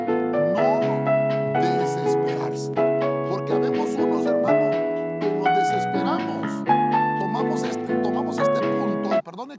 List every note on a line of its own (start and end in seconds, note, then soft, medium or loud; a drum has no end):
0.00 0.79 A2 soft
0.00 0.29 F5 medium
0.07 0.57 A1 medium
0.07 0.53 B3 medium
0.07 0.53 F4 medium
0.07 0.53 A4 medium
0.07 closed hi-hat soft
0.33 0.58 D5 medium
0.33 closed hi-hat soft
0.57 0.80 D2 medium
0.57 1.51 B3 medium
0.57 1.51 E4 medium
0.57 1.51 G#4 medium
0.57 1.05 E5 medium
0.57 kick soft
0.57 closed hi-hat soft
0.81 1.78 C#2 medium
0.81 1.77 C#3 medium
0.81 kick medium
0.81 cross-stick medium
0.81 closed hi-hat soft
1.05 1.56 E5 loud
1.05 closed hi-hat soft
1.30 cross-stick medium
1.30 closed hi-hat soft
1.54 2.00 B3 medium
1.54 2.00 E4 medium
1.54 2.00 G#4 medium
1.54 2.48 F#5 medium
1.54 kick soft
1.54 closed hi-hat soft
1.78 2.01 E2 medium
1.78 2.74 C#3 medium
1.78 kick medium
1.78 closed hi-hat soft
2.03 2.52 E2 medium
2.03 2.73 B3 medium
2.03 2.74 E4 medium
2.03 2.74 G#4 medium
2.03 closed hi-hat soft
2.28 cross-stick medium
2.28 closed hi-hat soft
2.52 2.75 C#2 medium
2.52 kick soft
2.52 closed hi-hat soft
2.76 3.74 C#2 medium
2.76 3.71 C#3 medium
2.76 3.46 B3 medium
2.76 3.46 E4 soft
2.76 3.46 G#4 medium
2.76 3.02 E5 medium
2.76 kick medium
2.76 closed hi-hat medium
3.01 3.95 C#5 medium
3.01 cross-stick medium
3.01 closed hi-hat soft
3.26 closed hi-hat soft
3.49 3.95 B3 medium
3.49 3.94 E4 medium
3.49 3.95 G#4 medium
3.49 kick soft
3.49 closed hi-hat soft
3.73 3.97 G#1 medium
3.73 4.68 G#2 medium
3.73 kick medium
3.73 cross-stick medium
3.73 closed hi-hat medium
3.98 4.47 G#1 medium
3.98 4.43 B3 medium
3.98 4.43 E4 medium
3.98 4.44 G#4 medium
3.98 closed hi-hat soft
4.23 4.49 D5 medium
4.23 closed hi-hat soft
4.47 4.70 D2 medium
4.47 5.20 D4 medium
4.47 5.20 F#4 medium
4.47 5.21 G#4 medium
4.47 5.48 E5 medium
4.47 kick soft
4.47 closed hi-hat soft
4.72 5.70 E2 medium
4.72 5.67 E3 medium
4.72 kick medium
4.72 cross-stick medium
4.72 closed hi-hat soft
4.96 closed hi-hat soft
5.21 5.90 D4 soft
5.21 5.90 F#4 soft
5.21 5.91 G#4 medium
5.21 cross-stick medium
5.21 closed hi-hat soft
5.45 6.39 F#5 loud
5.45 kick soft
5.45 closed hi-hat soft
5.69 5.92 B1 medium
5.69 6.16 B2 soft
5.69 kick soft
5.69 closed hi-hat medium
5.94 6.16 B1 medium
5.94 6.63 G3 medium
5.94 6.63 C#4 medium
5.94 6.63 E4 medium
5.94 closed hi-hat soft
6.18 6.43 A1 medium
6.18 cross-stick medium
6.18 closed hi-hat soft
6.43 6.65 C#2 medium
6.43 kick soft
6.43 closed hi-hat soft
6.66 7.64 D2 medium
6.66 7.62 D3 soft
6.66 7.36 A3 medium
6.66 7.36 B3 medium
6.66 7.36 F4 medium
6.66 6.93 G#5 medium
6.66 kick soft
6.66 closed hi-hat soft
6.91 7.86 A5 medium
6.91 cross-stick medium
6.91 closed hi-hat soft
7.16 closed hi-hat soft
7.39 7.84 A3 medium
7.39 7.85 B3 medium
7.39 7.85 F4 medium
7.39 kick soft
7.39 closed hi-hat soft
7.64 7.87 A1 medium
7.64 8.59 A2 soft
7.64 kick medium
7.64 cross-stick medium
7.64 closed hi-hat medium
7.88 8.38 A1 medium
7.88 8.58 A3 medium
7.88 8.58 B3 medium
7.88 8.58 F4 medium
7.88 closed hi-hat soft
8.13 closed hi-hat soft
8.37 8.60 D2 medium
8.37 9.14 C#5 medium
8.37 kick soft
8.37 closed hi-hat soft
8.60 9.21 C#2 medium
8.60 9.21 C#3 medium
8.60 9.21 G#3 medium
8.60 9.21 B3 medium
8.60 9.21 E4 medium
8.60 kick medium
8.60 cross-stick medium
8.60 closed hi-hat soft
8.87 closed hi-hat soft
9.11 9.21 E5 medium
9.11 cross-stick medium
9.11 closed hi-hat soft